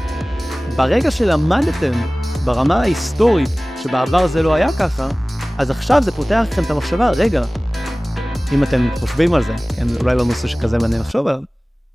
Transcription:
Already playing: D2 C4 E4 F4 B4
0.08 closed hi-hat, tambourine
0.21 D2, kick
0.40 closed hi-hat, tambourine
0.51 D2, clap, closed hi-hat, tambourine
0.71 tambourine
0.82 snare
1.00 kick, closed hi-hat, tambourine
1.13 D2, closed hi-hat, tambourine
1.31 closed hi-hat, tambourine
1.62 F2 C4 E4 F4 A4, kick, closed hi-hat, tambourine
1.73 clap, closed hi-hat, tambourine
1.92 C4 E4 F4 A4, tambourine
2.04 D2 A4
2.23 tambourine
2.35 kick, closed hi-hat, tambourine
2.54 D2, closed hi-hat, tambourine
2.66 A4, kick
2.84 C4 E4 F4 A4, closed hi-hat, tambourine
2.96 D2, clap, closed hi-hat, tambourine
3.15 tambourine
3.27 C4 E4 F4 A4
3.45 kick, closed hi-hat, tambourine
3.57 C4 E4 F4 A4, closed hi-hat, tambourine
3.76 closed hi-hat, tambourine
3.78 closed hi-hat
3.84 closed hi-hat
3.88 C4 E4 F4 A4
4.06 G4, kick, closed hi-hat, tambourine
4.18 A1, clap, closed hi-hat, tambourine
4.37 C2, kick, tambourine
4.49 C4 E4 F4 B4
4.68 tambourine
4.79 A1, kick, closed hi-hat, tambourine
4.98 closed hi-hat, tambourine
5.10 A1, kick
5.29 closed hi-hat, tambourine
5.41 A1, clap, closed hi-hat, tambourine
5.60 tambourine
5.72 snare
5.90 kick, closed hi-hat, tambourine
6.02 A1, closed hi-hat, tambourine
6.21 closed hi-hat, tambourine
6.51 C2 C4 E4 G4 B4, kick, closed hi-hat, tambourine
6.63 closed hi-hat, tambourine
6.82 C4 E4 G4 B4, clap, tambourine
6.94 A1 A4
7.13 tambourine
7.24 kick, closed hi-hat, tambourine
7.43 A1, closed hi-hat, tambourine
7.55 kick
7.74 C4 E4 G4 B4, closed hi-hat, tambourine
7.86 A1, clap, closed hi-hat, tambourine
8.05 closed hi-hat, tambourine
8.16 C4 E4 G4 B4 C5, snare
8.35 kick, closed hi-hat, tambourine
8.46 G1 C4 E4 G4 B4, closed hi-hat, tambourine
8.66 A1, closed hi-hat, tambourine
8.77 C4 E4 G4 B4
8.96 kick, closed hi-hat, tambourine
9.02 closed hi-hat
9.08 clap, closed hi-hat, tambourine
9.17 closed hi-hat
9.27 kick, closed hi-hat, tambourine
9.38 C4 E4 G4 C5
9.58 A1, closed hi-hat, tambourine
9.70 D2, kick, closed hi-hat, tambourine
9.88 closed hi-hat, tambourine
9.94 closed hi-hat
10.00 D2, kick, closed hi-hat
10.10 closed hi-hat
10.19 closed hi-hat, tambourine
10.30 D2, clap, closed hi-hat, tambourine
10.49 tambourine
10.62 snare
10.80 kick, closed hi-hat, tambourine
10.92 D2, closed hi-hat, tambourine

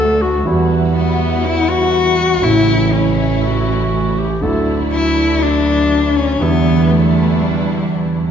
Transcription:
Already playing: D2 D3 F#3 A3 D4 F#4 A4
0.22 F#4
0.45 E2 E3 G3 B3 E4 F#4
0.49 F#4
0.95 B3
1.44 E4
1.69 F#4
2.42 A1 A2 C#3 E3 A3 C#4 E4
2.46 E4
2.93 C#4
3.44 F#4
4.19 G4
4.41 D2 D3 F#3 A3 D4 E4 A4
4.45 E4
4.92 E4
5.42 D4
6.17 C#4
6.38 E2 D3 E3 G3 B3 D4 E4
6.42 E4
6.91 A3
7.41 G3

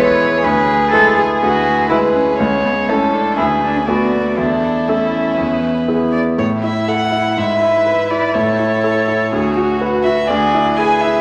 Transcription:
Already playing: E2 G#3 E4 A4 B4 C#5
0.20 G#4
0.43 D2 G#4 B4
0.92 G#3 E4 A4 B4
1.16 G#4
1.41 D2 F#4 B4
1.89 G#3 E4 G#4 B4
2.14 C#4
2.39 C#2 A3 C#5
2.64 B3
2.88 A3 C#4 E4 A4 C#5
3.14 D4
3.37 D2 E4 G#4 B4
3.63 D4
3.76 C#4
3.87 A3 B3 F#4 B4 D5
4.13 A3
4.25 B3
4.36 E2 D4 E4 A4
4.88 A3 C#4 E4 A4
5.38 E2 B4
5.88 B3 E4 G#4
6.12 D5
6.38 A2 E4 C#5
6.63 E4 E5
6.88 A4 F#5
7.12 E4
7.37 G#2 B4 E5
7.62 E4
7.86 B4
8.10 E4 D5
8.34 A2 A4 C#5
8.59 E4
8.84 A4
9.08 E4
9.32 D2 F#4 G#4
9.57 F#4
9.81 F#4 B4
10.04 F#4 E5
10.28 D2 G#4 D5
10.54 E4
10.77 G#4 B4 G#5
11.01 E4 E5

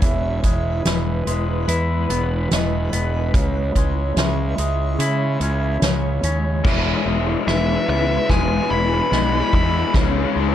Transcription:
Already playing: G#3 E4
0.02 E1 E3 G#3 B4 E5, kick, closed hi-hat
0.44 E1 G#3, kick, closed hi-hat
0.85 E1 E3 B4, snare, closed hi-hat
1.27 E1 G#3, closed hi-hat
1.68 E2 E4 B4, closed hi-hat
2.10 E1 B3, closed hi-hat
2.51 E1 E3 D#5, snare, closed hi-hat
2.93 E1 B3, closed hi-hat
3.34 C#2 C#3 C#5, kick, closed hi-hat
3.75 C#2 G#3, kick, closed hi-hat
4.16 C#2 C#3 E5, snare, closed hi-hat
4.58 C#2 G#3, closed hi-hat
4.99 C#3 E4 E5, closed hi-hat
5.40 C#2 C#4, closed hi-hat
5.82 C#2 C#3 C#5, snare, closed hi-hat
6.23 D#2 C#4, closed hi-hat
6.64 E1 E3 G#3 E4 B4 E5, kick, snare, crash
6.72 E3 G#3
6.79 E3 G#3
6.87 E3 G#3
6.94 E3 G#3
7.02 E1 E3 G#3
7.07 E3 G#3, ride
7.18 E3 G#3
7.25 E3 G#3
7.32 E3 G#3
7.41 E3 G#3
7.47 E1 E3 G#3 B4 E5, snare, ride
7.55 E3 G#3
7.64 E3 G#3
7.71 E3 G#3
7.79 E3 G#3
7.87 C#2 E3 G#3 B3 E5, ride
7.94 E3 G#3
8.02 E3 G#3
8.10 E3 G#3
8.17 E3 G#3
8.25 E3 G#3
8.29 E1 E3 G#3 B4 G#5, kick, snare, ride
8.41 E3 G#3
8.49 E3 G#3
8.55 E3 G#3
8.63 E3 G#3
8.71 E1 E3 G#3 E4 B5, ride
8.79 E3 G#3
8.86 E3 G#3
8.94 E3 G#3
9.01 E3 G#3
9.10 B1 E3 G#3 B3 D#5, snare, ride
9.17 E3 G#3
9.25 E3 G#3
9.32 E3 G#3
9.39 E3 G#3
9.48 E3 G#3
9.53 E2 E3 G#3 E4 B5, kick, ride
9.63 E3 G#3
9.72 E3 G#3
9.78 E3 G#3
9.85 E3 G#3
9.93 C#2 C#3 G#3 C#5, kick, snare, ride
10.02 C#3 G#3
10.09 C#3 G#3
10.16 C#3 G#3
10.24 C#3 G#3
10.32 C#2 C#3 G#3, ride
10.39 C#3 G#3
10.48 C#3 G#3

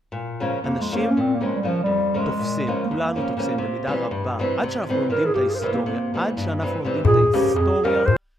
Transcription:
0.12 A#2
0.40 C#3 F3 A#3 C#4
0.63 F2 A#3
0.81 G#3
0.91 C#3 F3 A#3 C#4
0.96 A#3
1.11 C#4
1.17 A#2 C4
1.35 A#3
1.41 C#3 F3 G#3 A#3 C#4
1.56 G3
1.63 C#3 F3 A#3 C#4
1.68 F3
1.83 F2 G3
2.14 C#3 F3 A#3 C#4
2.19 G#3
2.39 A#2
2.67 C#3 F3 A#3 C#4
2.85 A#3
2.91 F2
3.15 C#3 F3 A#3 C#4
3.37 C#3 F3 A#3 C#4
3.58 C3
3.87 C3 E3 G3 C4
4.11 G2
4.39 C3 E3 G3 C4
4.63 C3
4.89 C3 E3 G3 C4
5.10 C3 E3 G3 C4 A#4
5.26 G#4
5.34 G2 G4
5.49 G#4
5.55 C5
5.59 C3 E3 A#4
5.63 G3 C4
5.73 A#3
5.86 C3
6.14 C3 E3 G3 C4
6.37 G2
6.62 C3 E3 G3 C4
6.85 C3 E3 G3 C4
7.05 A#2 G#4, darbuka dum
7.20 darbuka tek
7.33 C#3 F3 A#3 C#4 G4, darbuka tek
7.54 F2 G#4, darbuka tek
7.83 C#3 F3 A#3 C#4 A#4, darbuka tek
8.05 A#2 C5, darbuka dum

